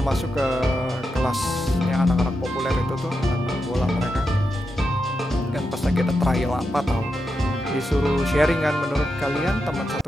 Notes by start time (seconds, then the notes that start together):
Already playing: A#2 C4 F4 D5
0.11 G1 F4, kick, cross-stick, closed hi-hat, high conga, low agogo, shekere
0.26 shekere
0.37 A#3 C4 E5, closed hi-hat, muted conga, shekere
0.51 closed hi-hat, shekere
0.63 C2 C3 D5, kick, cross-stick, closed hi-hat, muted conga, low agogo, shekere
0.76 C3
0.89 C4, closed hi-hat, muted conga, shekere
1.03 cross-stick, closed hi-hat, low agogo, shekere
1.15 D3 C5, kick, closed hi-hat, high conga, shekere
1.41 E2 E3, closed hi-hat, low agogo, shekere
1.56 closed hi-hat
1.66 F2 F3 A3 C4, kick, closed hi-hat, muted conga, high conga, shekere
1.71 F4 A4
1.81 cross-stick, low agogo
1.93 F3 C4, closed hi-hat, shekere
2.07 kick, closed hi-hat, shekere
2.18 D2 F4, kick, cross-stick, closed hi-hat, high conga, low conga, low agogo, shekere
2.33 shekere
2.44 A3 C4 C5, closed hi-hat, muted conga, shekere
2.58 closed hi-hat, shekere
2.69 C2 C3, kick, cross-stick, closed hi-hat, muted conga, low agogo, shekere
2.85 C3
2.97 C4, closed hi-hat, muted conga, shekere
3.10 cross-stick, closed hi-hat, low agogo
3.22 F4 D5, kick, closed hi-hat, high conga, shekere
3.48 C2 G3 C4, cross-stick, closed hi-hat, low agogo, shekere
3.62 closed hi-hat
3.74 A#1 A#2, kick, closed hi-hat, muted conga, high conga, shekere
3.89 cross-stick, low agogo
4.00 A#2 C4 E5, closed hi-hat, shekere
4.15 kick, closed hi-hat, shekere
4.26 G1 A2 D5, kick, cross-stick, closed hi-hat, high conga, low agogo, shekere
4.40 shekere
4.51 A#2, closed hi-hat, muted conga, shekere
4.65 closed hi-hat, shekere
4.76 C2 C5, kick, cross-stick, closed hi-hat, muted conga, low agogo, shekere
4.81 C3
4.91 C3, shekere
5.03 closed hi-hat, muted conga, shekere
5.08 C4
5.19 cross-stick, closed hi-hat, low agogo
5.30 F4, kick, closed hi-hat, high conga, shekere
5.56 E2 G3 C4, closed hi-hat, low agogo
5.71 closed hi-hat
5.83 F2 F3, kick, closed hi-hat, muted conga, high conga, shekere
5.97 cross-stick, low agogo
6.08 F3 C4, closed hi-hat, low conga, shekere
6.23 kick, closed hi-hat, high conga
6.34 D2 F4, kick, cross-stick, closed hi-hat, high conga, low agogo, shekere
6.49 high conga, shekere
6.60 A3 C4, closed hi-hat, low conga, shekere
6.75 closed hi-hat, low conga, shekere
6.87 C2 C4 F4 G4, muted nylon-string guitar stroke, kick, cross-stick, closed hi-hat, muted conga, low agogo, shekere
6.92 C5
7.02 C5
7.12 C4 G4 C5, closed hi-hat, muted conga, shekere
7.27 cross-stick, closed hi-hat, low agogo
7.39 F4 C5, kick, closed hi-hat, high conga, shekere
7.54 G5
7.64 C2 G3 A#3 F4 G4, cross-stick, closed hi-hat, muted conga, low agogo, shekere
7.80 closed hi-hat
7.91 A#1 C4 F4 C5, muted nylon-string guitar stroke, kick, closed hi-hat, muted conga, high conga, shekere
8.05 C5, cross-stick, low agogo, shekere
8.17 C4 F4 D5, closed hi-hat, shekere
8.32 A#2 C6, kick, closed hi-hat, shekere
8.43 A2 C5, kick, cross-stick, closed hi-hat, high conga, low agogo, shekere
8.58 shekere
8.68 A#2 C6, closed hi-hat, shekere
8.83 closed hi-hat
8.94 C2 C3 C4 F4 C5 G5, kick, cross-stick, closed hi-hat, muted conga, low agogo, shekere
9.21 C4 F5, closed hi-hat, muted conga, shekere
9.34 G5, cross-stick, closed hi-hat, low agogo
9.47 C4 D6, kick, closed hi-hat, high conga, shekere
9.61 F5
9.72 E2 G3 A#3, closed hi-hat, muted conga, low agogo, shekere
9.77 G4
9.87 C4 A4 D6, closed hi-hat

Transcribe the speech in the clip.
masuk ke kelasnya anak-anak populer itu tuh anak-anak bola mereka. Kan pas lagi ada trial apa tahu. Disuruh sharing kan menurut kalian teman satu